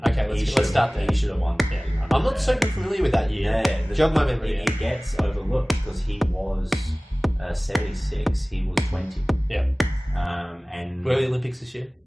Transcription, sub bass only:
X:1
M:4/4
L:1/16
Q:1/4=117
K:Fmix
V:1 name="Sub bass" clef=bass
G,,,2 G,,,2 G,, G,, z G,,, A,,,2 B,,,2 G,,,2 _A,,,2 | G,,,2 G,,,2 G,, G,, z A,,, G,,,2 G,,,2 z A,,, F,,, =E,,, | E,,,2 E,,,2 E,, E,, z E,,, F,,,2 G,,,2 E,,,2 =E,,,2 | E,,,2 E,,,2 E,, E,, z F,,, E,,,2 E,,,2 z F,,, G,,, ^F,,, |
F,,,2 F,,,2 F,, F,, z F,,, G,,,2 C,,2 G,,,2 ^F,,,2 |]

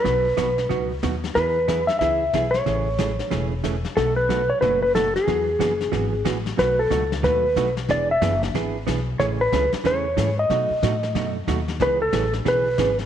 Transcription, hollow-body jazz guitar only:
X:1
M:4/4
L:1/8
Q:"Swing" 1/4=184
K:E
V:1 name="Hollow-body jazz guitar"
[B,,F,B,DF] z [B,,F,B,DF] z [B,,F,B,DF] z [B,,F,B,DF] z | [E,B,EG] z [E,B,EG] z [E,B,EG] z [E,B,EG] z | [C,E,A,CG] z [C,E,A,CG] z [C,E,A,CG] z [C,E,A,CG] z | [B,,F,A,DF] z [B,,F,A,DF] z [B,,F,A,DF] z [B,,F,A,DF] z |
[E,F,B,FG] z [E,F,B,FG] z [E,F,B,FG] z [E,F,B,FG] z | [B,,F,A,DF] z [B,,F,A,DF] z [B,,F,A,DF] z [B,,F,A,DF] z | [E,B,=DG] z [E,B,DG] z [E,B,DG] z [E,B,DG] z | [C,E,A,CG] z [C,E,A,CG] z [C,E,A,CG] z [C,E,A,CG] z |
[B,,F,A,DF] z [B,,F,A,DF] z [B,,F,A,DF] z [B,,F,A,DF] z | [C,E,B,CG] z [C,E,B,CG] z [C,E,B,CG] z [C,E,B,CG] z |]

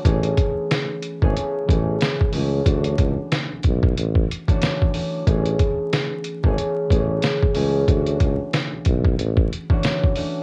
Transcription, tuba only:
X:1
M:4/4
L:1/16
Q:"Swing 16ths" 1/4=92
K:A
V:1 name="Tuba" clef=bass
A,,,2 z4 z G,,, z2 A,,,2 z2 C,,2 | D,,2 C,, z2 B,,, B,,,2 A,,,2 z6 | A,,,2 z4 z G,,, z2 A,,,2 z2 C,,2 | D,,2 C,, z2 B,,, B,,,2 A,,,2 z6 |]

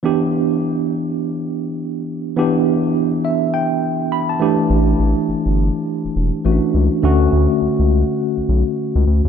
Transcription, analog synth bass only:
X:1
M:4/4
L:1/16
Q:"Swing 16ths" 1/4=103
K:Edor
V:1 name="Analog synth bass" clef=bass
z16 | z16 | A,,,2 A,,, z G,,, G,,,2 z2 E,,, E,,, z A,,, z C,, z | D,,2 D,, z C,, C,,2 z2 B,,, B,,, z2 C,, D,, ^D,, |]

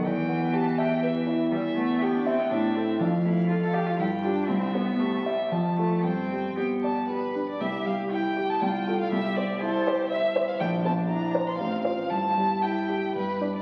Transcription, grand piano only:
X:1
M:3/4
L:1/8
Q:1/4=119
K:Ephr
V:1 name="Grand piano"
E,, B, G e B E | [K:C] E,, B, G e A,, [EA] | F,, A, A f G,, [FG] | C,, C G e F,, [FA] |
G,, G, G d G D | C,, G, E G C,, [FA] | C,, C E c e c | _B,,, C E c A,,, [Fc] |
G,, G, E G G,, [Dd] |]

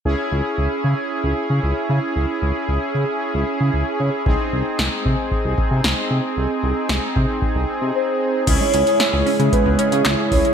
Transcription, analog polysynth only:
X:1
M:4/4
L:1/8
Q:1/4=114
K:C#m
V:1 name="Analog polysynth"
[CEG]8- | [CEG]8 | [^B,DG]8- | [^B,DG]8 |
[CEG]8 |]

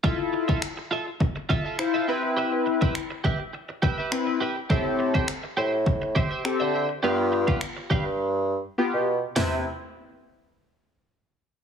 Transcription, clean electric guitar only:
X:1
M:4/4
L:1/16
Q:1/4=103
K:C
V:1 name="Clean electric guitar"
[FAe] z2 [FAe] z2 [FAe] z3 [FAe] [FAe] z [FAe] [GBe] z | [GBe] z2 [GBe] z2 [GBe] z3 [GBe] [GBe] z2 [GBe] z | [Gce] z2 [Gce] z2 [Gce] z3 [Gce] [Gce] z [Gce] [Gce] z | [GBf] z2 [GBf] z2 [GBf] z8 z |
[GBe] z12 z3 |]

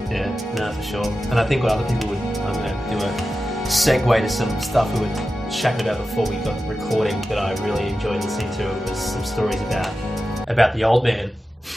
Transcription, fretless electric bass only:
X:1
M:4/4
L:1/16
Q:"Swing 16ths" 1/4=92
K:F#mix
V:1 name="Fretless electric bass" clef=bass
G,,, z4 z G,,, F,,, z2 G,,, G,,,4 z | G,,, z4 z G,,, F,,, z2 G,,, G,,,4 z | G,,, z4 z G,,, F,,, z6 z D,, | G,,, z4 z G,,, F,,, z2 G,,, G,,,4 z |]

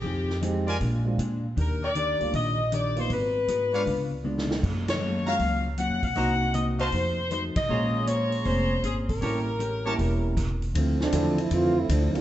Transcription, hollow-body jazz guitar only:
X:1
M:4/4
L:1/8
Q:"Swing" 1/4=157
K:Bbm
V:1 name="Hollow-body jazz guitar"
[F,CEA] z [F,CEA] z [B,,A,=DF] z [B,,A,DF] z | [E,=D=GB] z [E,DGB] z [E,DGB] z [E,DGB] z | [A,_CGB] z [A,CGB] z [D,C=DF] z [_D,C=DF] z | [G,B,DF] z [G,B,DF] z [G,B,DF] z [G,B,DF] z |
[C,B,EG] z [C,B,EG] z [F,=A,EG] z [F,A,EG] z | [B,DAc] z [B,DAc] z [B,DAc] z [B,DAc] z | [=A,^C=GB] z [A,CGB] z [A,CGB] z3 | [K:Dm] [D,F,CE] z [D,F,CE] z [D,F,CE] z [D,F,CE] z |]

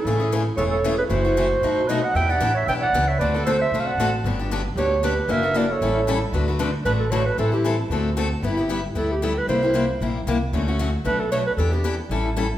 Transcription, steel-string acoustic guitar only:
X:1
M:4/4
L:1/8
Q:"Swing" 1/4=229
K:Amix
V:1 name="Steel-string acoustic guitar"
[C,E,A,C^G] [A,CG] [C,E,A,CG] z [C,E,A,CG] z [C,E,A,CG] z | [=C,E,A,EF] [A,EF] [C,E,A,EF] z [B,,F,A,^DF] z [B,,F,A,DF] z | [E,B,DG] [B,DG] [E,B,DG] z [E,B,DG] z [E,B,DG] z | [D,A,=CFA] [CFA] [D,A,CFA] z [D,A,CFA] z [D,A,CFA] z |
[D,F,B,DG] [B,DG] [D,F,B,DG] z [D,F,B,DG] z [D,F,B,DG] z | [E,^A,DF] [A,DF] [E,A,DF] z [E,G,CE=A] z [E,G,CEA] z | [K:D] [D,F,A,DFB] [A,DFB] [D,F,A,DFB] z [D,F,A,DFB] z [D,F,A,DFB] z | [E,G,=CEA] [CEA] [E,G,CEA] z [D,A,CFA] z [D,A,CFA] z |
[G,B,EG] [B,EG] [G,B,EG] z [G,B,EG] z [G,B,EG] z | [=C,G,_B,EG] [B,EG] [C,G,B,EG] z [C,G,B,EG] z [C,G,B,EG] z | [D,F,A,CF] [A,CF] [D,F,A,CF] z [B,,F,A,DF] z [B,,F,A,DF] z | [E,B,DG] [B,DG] [E,B,DG] z [E,G,CEA] z [E,G,CEA] z |]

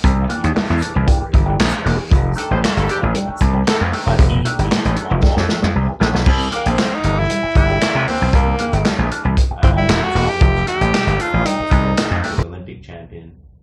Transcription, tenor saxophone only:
X:1
M:4/4
L:1/16
Q:1/4=116
K:Cmix
V:1 name="Tenor saxophone"
z16 | z16 | z16 | z2 B, C2 _E2 =E3 E4 C2 |
B,6 z4 C E2 ^F2 G- | G2 G4 F2 _E6 z2 |]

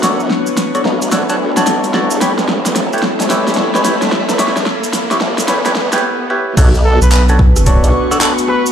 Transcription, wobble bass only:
X:1
M:4/4
L:1/16
Q:"Swing 16ths" 1/4=110
K:Bm
V:1 name="Wobble bass" clef=bass
F,,2 z4 B,,,2 D,,3 B,,,4 B,,, | A,,,2 G,,,3 z2 A,,,4 A,,,4 E,,- | E,,2 z4 A,,,2 E,,4 z4 | B,,,3 z6 B,,, z6 |]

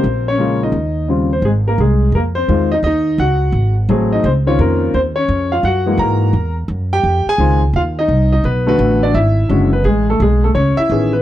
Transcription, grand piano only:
X:1
M:4/4
L:1/8
Q:"Swing" 1/4=171
K:Eb
V:1 name="Grand piano"
[Cc] [_D_d]2 [Ee]3 z [Cc] | [K:Fm] [A,A] [B,B] [A,A]2 [B,B] [Cc]2 [Ee] | [Ee]2 [_G_g]3 z2 [Ee] | [Cc] d [B,B]2 [Cc] [Dd]2 [Ff] |
[_G_g]2 [Bb]3 z2 [=G=g]- | [Gg] [Aa]2 z [Ff] [Ee]2 [Ee] | [=B,=B] B2 [=D=d] [=E=e]3 [B,B] | [^G,^G] [=A,=A] [G,G] [A,A] [^C^c] [=E=e]2 [=B,=B] |]
V:2 name="Grand piano"
z2 [_D,A,B,F]2 z2 [D,G,CF] z | [K:Fm] z6 [E,A,CF] z | z6 [_G,=A,C_A]2 | z [E,CDF]3 z4 |
z [_F,A,B,_G]3 z4 | z2 [E,A,CF] z4 z | z [=D,=A,=B,^F]3 z2 [D,^G,^CF] z | z6 [^D,=B,^C^G] z |]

